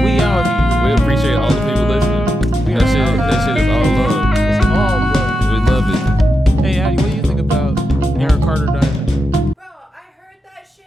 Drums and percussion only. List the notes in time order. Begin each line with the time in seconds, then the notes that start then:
0.19 snare, closed hi-hat, high conga, low conga
0.32 low conga
0.45 closed hi-hat, muted conga
0.59 low conga
0.71 closed hi-hat
0.97 kick, closed hi-hat, muted conga
1.10 high conga, low conga
1.23 closed hi-hat, low conga
1.49 snare, closed hi-hat, low conga
1.62 muted conga
1.76 closed hi-hat
2.02 snare, closed hi-hat, high conga, low conga
2.28 closed hi-hat, muted conga
2.41 low conga
2.54 snare, closed hi-hat
2.80 kick, closed hi-hat, muted conga
2.93 low conga
3.05 closed hi-hat, low conga
3.31 snare, closed hi-hat, low conga
3.46 muted conga
3.58 snare, closed hi-hat
3.84 closed hi-hat, high conga, low conga
3.98 low conga
4.10 closed hi-hat, muted conga
4.23 low conga
4.37 closed hi-hat
4.62 kick, closed hi-hat, muted conga, low conga
4.76 high conga, low conga
4.89 closed hi-hat
5.14 snare, closed hi-hat, low conga
5.29 muted conga, low conga
5.41 closed hi-hat
5.67 kick, high conga, low conga
5.94 snare, muted conga
6.07 mid tom, low conga
6.20 kick, low conga
6.34 low conga
6.46 kick, closed hi-hat, muted conga
6.59 high conga, low conga
6.73 closed hi-hat, low conga
6.98 snare, closed hi-hat, low conga
7.12 muted conga
7.25 closed hi-hat
7.51 closed hi-hat, high conga, low conga
7.77 closed hi-hat, muted conga
7.91 low conga
8.03 closed hi-hat
8.29 kick, closed hi-hat, muted conga
8.43 high conga, low conga
8.56 closed hi-hat, low conga
8.82 snare, closed hi-hat, low conga
8.95 muted conga
9.08 snare, closed hi-hat
9.34 closed hi-hat, high conga, low conga
9.47 low conga